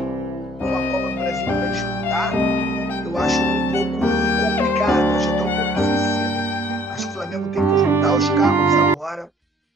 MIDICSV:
0, 0, Header, 1, 4, 480
1, 0, Start_track
1, 0, Key_signature, -2, "minor"
1, 0, Tempo, 579151
1, 518, Time_signature, 6, 3, 24, 8
1, 1469, Tempo, 564972
1, 3869, Tempo, 595238
1, 6269, Tempo, 572519
1, 7416, End_track
2, 0, Start_track
2, 0, Title_t, "Violin"
2, 0, Program_c, 0, 40
2, 517, Note_on_c, 0, 75, 60
2, 961, Note_off_c, 0, 75, 0
2, 991, Note_on_c, 0, 77, 59
2, 1234, Note_on_c, 0, 79, 61
2, 1246, Note_off_c, 0, 77, 0
2, 1704, Note_off_c, 0, 79, 0
2, 1709, Note_on_c, 0, 77, 62
2, 1946, Note_off_c, 0, 77, 0
2, 1951, Note_on_c, 0, 75, 61
2, 2421, Note_off_c, 0, 75, 0
2, 2429, Note_on_c, 0, 79, 66
2, 2497, Note_off_c, 0, 79, 0
2, 2666, Note_on_c, 0, 81, 72
2, 3135, Note_off_c, 0, 81, 0
2, 3141, Note_on_c, 0, 78, 71
2, 3209, Note_off_c, 0, 78, 0
2, 3389, Note_on_c, 0, 79, 86
2, 3867, Note_on_c, 0, 72, 79
2, 3879, Note_off_c, 0, 79, 0
2, 4102, Note_on_c, 0, 74, 71
2, 4114, Note_off_c, 0, 72, 0
2, 4572, Note_off_c, 0, 74, 0
2, 4577, Note_on_c, 0, 78, 71
2, 4817, Note_off_c, 0, 78, 0
2, 4824, Note_on_c, 0, 79, 76
2, 6006, Note_off_c, 0, 79, 0
2, 7001, Note_on_c, 0, 82, 61
2, 7416, Note_off_c, 0, 82, 0
2, 7416, End_track
3, 0, Start_track
3, 0, Title_t, "Grand piano"
3, 0, Program_c, 1, 0
3, 0, Control_c, 1, 64, 127
3, 0, Note_on_c, 1, 36, 37
3, 0, Note_on_c, 1, 55, 29
3, 0, Note_on_c, 1, 64, 31
3, 0, Note_on_c, 1, 72, 29
3, 487, Note_off_c, 1, 36, 0
3, 488, Note_off_c, 1, 55, 0
3, 490, Note_off_c, 1, 64, 0
3, 492, Note_off_c, 1, 72, 0
3, 500, Note_on_c, 1, 36, 43
3, 502, Note_on_c, 1, 55, 33
3, 507, Note_on_c, 1, 67, 33
3, 513, Note_on_c, 1, 72, 33
3, 534, Control_c, 1, 64, 0
3, 652, Control_c, 1, 64, 127
3, 1202, Note_off_c, 1, 36, 0
3, 1203, Note_off_c, 1, 55, 0
3, 1205, Note_off_c, 1, 67, 0
3, 1208, Note_off_c, 1, 72, 0
3, 1215, Note_on_c, 1, 34, 47
3, 1219, Note_on_c, 1, 55, 38
3, 1223, Note_on_c, 1, 67, 40
3, 1228, Note_on_c, 1, 74, 36
3, 1249, Control_c, 1, 64, 0
3, 1398, Control_c, 1, 64, 127
3, 1921, Note_off_c, 1, 34, 0
3, 1923, Note_off_c, 1, 55, 0
3, 1925, Note_off_c, 1, 67, 0
3, 1928, Note_off_c, 1, 74, 0
3, 1934, Note_on_c, 1, 36, 47
3, 1938, Note_on_c, 1, 57, 34
3, 1944, Note_on_c, 1, 67, 37
3, 1947, Note_on_c, 1, 75, 38
3, 1969, Control_c, 1, 64, 0
3, 2120, Control_c, 1, 64, 127
3, 2640, Note_off_c, 1, 36, 0
3, 2641, Note_off_c, 1, 57, 0
3, 2644, Note_off_c, 1, 67, 0
3, 2646, Note_off_c, 1, 75, 0
3, 2653, Note_on_c, 1, 38, 53
3, 2657, Note_on_c, 1, 60, 44
3, 2662, Note_on_c, 1, 66, 42
3, 2666, Note_on_c, 1, 74, 44
3, 2688, Control_c, 1, 64, 0
3, 2846, Control_c, 1, 64, 127
3, 3355, Note_off_c, 1, 38, 0
3, 3357, Note_off_c, 1, 60, 0
3, 3359, Note_off_c, 1, 66, 0
3, 3362, Note_off_c, 1, 74, 0
3, 3368, Note_on_c, 1, 39, 55
3, 3372, Note_on_c, 1, 58, 46
3, 3376, Note_on_c, 1, 67, 50
3, 3379, Note_on_c, 1, 70, 45
3, 3400, Control_c, 1, 64, 0
3, 3539, Control_c, 1, 64, 127
3, 4072, Note_off_c, 1, 39, 0
3, 4073, Note_off_c, 1, 58, 0
3, 4075, Note_off_c, 1, 67, 0
3, 4077, Note_off_c, 1, 70, 0
3, 4087, Note_on_c, 1, 38, 64
3, 4090, Note_on_c, 1, 62, 51
3, 4096, Note_on_c, 1, 66, 48
3, 4099, Note_on_c, 1, 72, 51
3, 4116, Control_c, 1, 64, 0
3, 4241, Control_c, 1, 64, 127
3, 4795, Note_off_c, 1, 38, 0
3, 4796, Note_off_c, 1, 62, 0
3, 4799, Note_off_c, 1, 66, 0
3, 4801, Note_off_c, 1, 72, 0
3, 4808, Note_on_c, 1, 43, 50
3, 4812, Note_on_c, 1, 62, 42
3, 4816, Note_on_c, 1, 67, 39
3, 4820, Note_on_c, 1, 70, 41
3, 4838, Control_c, 1, 64, 0
3, 5003, Control_c, 1, 64, 127
3, 6228, Note_off_c, 1, 43, 0
3, 6231, Note_off_c, 1, 62, 0
3, 6232, Note_off_c, 1, 67, 0
3, 6234, Note_off_c, 1, 70, 0
3, 6269, Note_on_c, 1, 43, 63
3, 6284, Control_c, 1, 64, 0
3, 6393, Note_on_c, 1, 50, 44
3, 6434, Control_c, 1, 64, 127
3, 6514, Note_on_c, 1, 62, 43
3, 6584, Note_off_c, 1, 50, 0
3, 6636, Note_on_c, 1, 67, 44
3, 6705, Note_off_c, 1, 62, 0
3, 6753, Note_on_c, 1, 62, 45
3, 6827, Note_off_c, 1, 67, 0
3, 6871, Note_on_c, 1, 67, 49
3, 6945, Note_off_c, 1, 62, 0
3, 6977, Note_off_c, 1, 43, 0
3, 6989, Note_on_c, 1, 43, 53
3, 7064, Note_off_c, 1, 67, 0
3, 7117, Note_on_c, 1, 50, 41
3, 7234, Note_on_c, 1, 62, 46
3, 7305, Note_off_c, 1, 50, 0
3, 7351, Note_on_c, 1, 67, 40
3, 7416, Note_off_c, 1, 43, 0
3, 7416, Note_off_c, 1, 62, 0
3, 7416, Note_off_c, 1, 67, 0
3, 7416, End_track
4, 0, Start_track
4, 0, Title_t, "Cello"
4, 0, Program_c, 2, 42
4, 0, Note_on_c, 2, 52, 34
4, 352, Note_off_c, 2, 52, 0
4, 519, Note_on_c, 2, 55, 41
4, 2672, Note_on_c, 2, 54, 48
4, 2685, Note_off_c, 2, 55, 0
4, 3382, Note_off_c, 2, 54, 0
4, 3387, Note_on_c, 2, 55, 55
4, 4101, Note_on_c, 2, 54, 59
4, 4113, Note_off_c, 2, 55, 0
4, 4817, Note_off_c, 2, 54, 0
4, 4821, Note_on_c, 2, 58, 46
4, 5486, Note_off_c, 2, 58, 0
4, 5552, Note_on_c, 2, 58, 48
4, 5617, Note_off_c, 2, 58, 0
4, 5787, Note_on_c, 2, 57, 52
4, 5851, Note_off_c, 2, 57, 0
4, 6033, Note_on_c, 2, 55, 52
4, 6265, Note_off_c, 2, 55, 0
4, 6272, Note_on_c, 2, 67, 76
4, 6510, Note_on_c, 2, 62, 77
4, 6522, Note_off_c, 2, 67, 0
4, 6997, Note_on_c, 2, 65, 85
4, 7010, Note_off_c, 2, 62, 0
4, 7416, Note_off_c, 2, 65, 0
4, 7416, End_track
0, 0, End_of_file